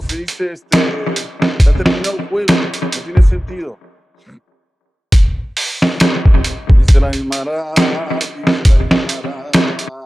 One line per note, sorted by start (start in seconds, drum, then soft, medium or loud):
0.09 closed hi-hat soft
0.28 closed hi-hat medium
0.72 snare loud
0.72 closed hi-hat medium
1.16 closed hi-hat medium
1.42 snare soft
1.60 kick loud
1.60 closed hi-hat medium
1.86 snare soft
2.04 closed hi-hat medium
2.48 snare loud
2.48 closed hi-hat medium
2.74 closed hi-hat soft
2.92 closed hi-hat medium
3.17 kick medium
5.12 kick loud
5.12 closed hi-hat medium
5.57 open hi-hat medium
5.82 snare soft
6.00 snare loud
6.00 closed hi-hat medium
6.25 kick medium
6.44 closed hi-hat medium
6.70 kick medium
6.88 kick loud
6.88 closed hi-hat medium
7.13 closed hi-hat soft
7.32 closed hi-hat medium
7.76 snare loud
7.76 closed hi-hat medium
8.21 closed hi-hat medium
8.47 snare soft
8.65 kick loud
8.65 closed hi-hat medium
8.91 snare medium
9.09 closed hi-hat medium
9.53 snare loud
9.53 closed hi-hat medium
9.79 closed hi-hat soft